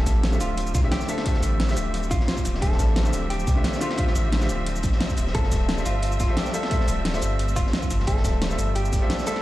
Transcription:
Already playing: grand piano D3 A3 F4 G4 C5 E5, string section F3 G3 C4 E5, clean electric guitar A4, impact
0.06 sub bass A1, kick, snare, closed hi-hat, shaker
0.23 snare, closed hi-hat
0.31 grand piano D3 A3 F4 G4 C5 E5, shaker
0.41 sub bass D1, clean electric guitar F4, closed hi-hat, shaker
0.57 closed hi-hat
0.67 shaker
0.74 sub bass C2, clean electric guitar F4, kick, snare, closed hi-hat, shaker
0.83 grand piano D3 A3 F4 G4 C5 E5
0.91 clean electric guitar G4, snare, closed hi-hat
1.01 snare, shaker
1.08 grand piano D3 A3 F4 G4 C5 E5, clean electric guitar A4, closed hi-hat, shaker
1.18 snare
1.24 grand piano D3 A3 F4 G4 C5 E5, kick, closed hi-hat
1.34 snare
1.43 sub bass A1, closed hi-hat, shaker
1.60 snare, closed hi-hat, open hi-hat
1.67 grand piano D3 A3 F4 G4 C5 E5, snare, shaker
1.77 sub bass D1, closed hi-hat, shaker
1.94 closed hi-hat
2.03 shaker
2.11 sub bass A1, clean electric guitar F4, kick, snare, closed hi-hat, shaker
2.20 snare
2.28 snare, closed hi-hat
2.37 kick, shaker
2.45 sub bass D1, snare, closed hi-hat, shaker
2.55 snare
2.60 sub bass D1, grand piano D3 A3 F4 G4 C5 E5, clean electric guitar A4, kick, closed hi-hat
2.72 snare
2.79 sub bass A1, kick, snare, closed hi-hat, shaker
2.96 snare, closed hi-hat
3.04 grand piano D3 A3 F4 G4 C5 E5, shaker
3.13 sub bass D1, closed hi-hat, shaker
3.30 clean electric guitar G4, closed hi-hat
3.39 shaker
3.47 sub bass C2, kick, snare, closed hi-hat, shaker
3.56 grand piano D3 A3 F4 G4 C5 E5
3.64 snare, closed hi-hat
3.73 snare, shaker
3.80 grand piano D3 A3 F4 G4 C5 E5, clean electric guitar F4, closed hi-hat, shaker
3.90 snare
3.97 grand piano D3 A3 F4 G4 C5 E5, kick, closed hi-hat
4.07 snare
4.15 sub bass A1, closed hi-hat, shaker
4.32 snare, closed hi-hat, open hi-hat
4.40 grand piano D3 A3 F4 G4 C5 E5, snare, shaker
4.49 sub bass D1, closed hi-hat, shaker
4.66 closed hi-hat
4.76 shaker
4.83 sub bass A1, kick, snare, closed hi-hat, shaker
4.93 snare
5.01 snare, closed hi-hat
5.10 kick, shaker
5.17 sub bass D1, snare, closed hi-hat, shaker
5.27 snare
5.33 sub bass G1, grand piano G3 F4 A4 C5 E5, string section A3, clean electric guitar A4, kick, closed hi-hat
5.44 snare
5.51 sub bass D1, kick, snare, closed hi-hat, shaker
5.68 snare, closed hi-hat
5.76 grand piano G3 F4 A4 C5 E5, shaker
5.85 sub bass G1, clean electric guitar F4, closed hi-hat, shaker
6.02 closed hi-hat
6.12 shaker
6.20 sub bass F1, clean electric guitar F4, kick, snare, closed hi-hat, shaker
6.28 grand piano G3 F4 A4 C5 E5
6.37 clean electric guitar G4, snare, closed hi-hat
6.46 snare, shaker
6.53 grand piano G3 F4 A4 C5 E5, clean electric guitar A4, closed hi-hat, shaker
6.63 snare
6.70 grand piano G3 F4 A4 C5 E5, kick, closed hi-hat
6.80 snare
6.88 sub bass D1, closed hi-hat, shaker
7.05 snare, closed hi-hat, open hi-hat
7.13 grand piano G3 F4 A4 C5 E5, snare, shaker
7.22 sub bass G1, closed hi-hat, shaker
7.39 closed hi-hat
7.48 shaker
7.56 sub bass D1, clean electric guitar F4, kick, snare, closed hi-hat, shaker
7.67 snare
7.73 snare, closed hi-hat
7.83 kick, shaker
7.90 sub bass G1, snare, closed hi-hat, shaker
8.00 snare
8.06 sub bass G1, grand piano G3 F4 A4 C5 E5, clean electric guitar A4, kick, closed hi-hat
8.17 snare
8.24 sub bass D1, kick, snare, closed hi-hat, shaker
8.42 snare, closed hi-hat
8.49 grand piano G3 F4 A4 C5 E5, shaker
8.58 sub bass G1, closed hi-hat, shaker
8.75 clean electric guitar G4, closed hi-hat
8.85 shaker
8.93 sub bass F1, kick, snare, closed hi-hat, shaker
9.01 grand piano G3 F4 A4 C5 E5
9.10 snare, closed hi-hat
9.19 snare, shaker
9.26 grand piano G3 F4 A4 C5 E5, clean electric guitar A4, snare, closed hi-hat, shaker
9.36 snare

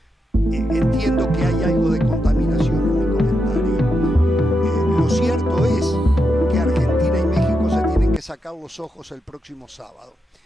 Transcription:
0.34 analog synth bass A1, analog synth pad E3 A3 C4, synth arpeggio sound A3, ambient pad D4, soft synth lead E4
0.46 synth arpeggio sound A3
0.58 synth arpeggio sound A3, ambient pad C5
0.70 synth arpeggio sound E4, soft synth lead E4
0.82 synth arpeggio sound A3, mid tom
0.94 synth arpeggio sound C4
1.05 soft synth lead C4, synth arpeggio sound E4
1.17 synth arpeggio sound E4, ambient pad G4
1.29 synth arpeggio sound E3, soft synth lead E4
1.41 synth arpeggio sound A3, mid tom
1.53 synth arpeggio sound E4
1.65 synth arpeggio sound G3, soft synth lead E4
1.77 synth arpeggio sound A3
1.89 synth arpeggio sound A3
2.01 synth arpeggio sound A3, mid tom
2.13 synth arpeggio sound E4
2.25 analog synth bass G1, analog synth pad G3 A3 B3, synth arpeggio sound A3
2.36 synth arpeggio sound B3, soft synth lead E4
2.48 synth arpeggio sound E4
2.60 synth arpeggio sound E4, mid tom
2.72 synth arpeggio sound E3
2.84 synth arpeggio sound A3, soft synth lead E4
2.96 synth arpeggio sound E4
3.08 synth arpeggio sound G3, soft synth lead G4, ambient pad B5
3.20 synth arpeggio sound A3, mid tom
3.32 synth arpeggio sound A3
3.44 synth arpeggio sound A3
3.56 synth arpeggio sound E4, soft synth lead F#4
3.67 synth arpeggio sound A3
3.79 synth arpeggio sound B3, mid tom
3.91 soft synth lead E4, synth arpeggio sound E4
4.03 synth arpeggio sound E4
4.15 analog synth bass E2, analog synth pad E3 G3, synth arpeggio sound E3, soft synth lead B4
4.27 synth arpeggio sound A3
4.39 synth arpeggio sound E4, mid tom
4.51 synth arpeggio sound G3, soft synth lead B4
4.63 synth arpeggio sound A3
4.75 synth arpeggio sound A3
4.86 synth arpeggio sound A3, soft synth lead G4
4.98 synth arpeggio sound E4, mid tom
5.10 synth arpeggio sound A3, soft synth lead B4
5.22 synth arpeggio sound B3
5.34 synth arpeggio sound E4
5.46 synth arpeggio sound E4, soft synth lead B4
5.58 synth arpeggio sound E3, mid tom
5.70 synth arpeggio sound A3
5.82 synth arpeggio sound E4
5.94 synth arpeggio sound G3
6.05 analog synth bass D2, analog synth pad F#3 A3 D4, synth arpeggio sound A3, ambient pad F#4
6.17 synth arpeggio sound A3, soft synth lead B4, mid tom
6.29 synth arpeggio sound A3
6.41 synth arpeggio sound E4
6.53 synth arpeggio sound A3
6.65 synth arpeggio sound C4, soft synth lead B4
6.77 synth arpeggio sound E4, mid tom
6.89 synth arpeggio sound E4, soft synth lead C5, ambient pad E5
7.01 synth arpeggio sound E3
7.13 synth arpeggio sound A3
7.24 synth arpeggio sound E4
7.36 synth arpeggio sound F#3, soft synth lead E5, mid tom
7.48 synth arpeggio sound A3
7.60 synth arpeggio sound A3
7.72 synth arpeggio sound A3, soft synth lead F#5
7.84 synth arpeggio sound E4
7.96 analog synth bass A1, analog synth pad E3 A3 C4, synth arpeggio sound A3, soft synth lead E4, ambient pad G4
8.08 synth arpeggio sound A3, ambient pad C5

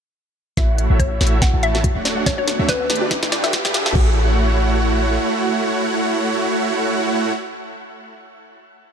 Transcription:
0.57 808-style bass A1, supersaw synth A3 E4 F#4 C#5 F#5, synth arpeggio sound F#4, synth pluck E5, kick, snare, closed hi-hat, riser
0.78 synth arpeggio sound E5, closed hi-hat
0.90 808-style bass A1, supersaw synth A3 E4 F#4 C#5 E5, synth arpeggio sound F#5
0.99 synth pluck C#5, kick, closed hi-hat
1.11 synth arpeggio sound F#4
1.21 808-style bass A1, supersaw synth A3 E4 F#4 C#5 E5, synth arpeggio sound F#4, snare, closed hi-hat
1.27 closed hi-hat
1.42 synth arpeggio sound E5, synth pluck F#5, kick, snare, closed hi-hat
1.54 808-style bass A1, supersaw synth A3 E4 F#4 C#5 A5, synth arpeggio sound F#5
1.63 synth pluck E5, closed hi-hat
1.75 synth arpeggio sound F#4, snare
1.84 synth arpeggio sound F#4, kick, closed hi-hat
1.96 808-style bass D1, supersaw synth A3 D4 F#4 C#5 F#5
2.05 synth arpeggio sound D5, snare, closed hi-hat
2.17 synth arpeggio sound F#5
2.26 808-style bass D1, supersaw synth A3 C#5 F#5, synth pluck C#5, kick, snare, closed hi-hat
2.38 synth arpeggio sound F#4, synth pluck C#5
2.47 synth arpeggio sound F#4, snare, closed hi-hat
2.59 808-style bass D2, supersaw synth A3 D4 F#4 C#5 E5
2.68 synth pluck B4, synth arpeggio sound D5, kick, snare, closed hi-hat
2.80 synth arpeggio sound F#5
2.90 808-style bass G1, supersaw synth A3 D4 G4 B4 D5, snare, closed hi-hat
2.96 closed hi-hat
3.01 synth arpeggio sound F#4
3.11 synth arpeggio sound G4, kick, snare, closed hi-hat
3.23 808-style bass G1, supersaw synth A3 D4 G4 B4 G5, snare
3.32 synth arpeggio sound D5, snare, closed hi-hat
3.44 synth arpeggio sound E5, snare
3.53 kick, snare, closed hi-hat
3.65 808-style bass G2, supersaw synth A3 D4 G4 B4 E5, synth arpeggio sound G4, snare
3.74 synth arpeggio sound G4, snare, closed hi-hat
3.86 snare
3.95 808-style bass A1, supersaw synth A3 E4 F#4 C#5 F#5, synth arpeggio sound F#4, kick, crash

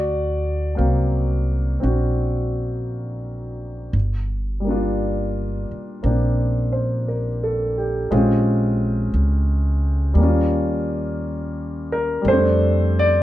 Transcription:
Already playing: upright bass D2, grand piano F#4 D5
0.75 upright bass C2, grand piano F#3 A#3 C4 F5
1.80 upright bass A#1, grand piano C4 D4 F#4
3.93 upright bass G1
4.60 grand piano G3
4.65 grand piano A#3 D4
4.71 grand piano F4
5.71 muted upright bass stroke
6.03 upright bass A#1, grand piano A#3 C4 D4
6.72 grand piano C5
7.08 grand piano A#4
7.43 grand piano A4
7.78 grand piano G4
8.11 upright bass A#1, grand piano G#3 C4 C#4 F4
9.14 upright bass C#2
10.14 upright bass D#2, grand piano G3 A#3
10.20 grand piano C#4 F4
11.92 grand piano A#4
12.21 upright bass F2, grand piano G3 A3
12.28 grand piano C4 A4 C5
12.32 grand piano D4
12.99 grand piano D5

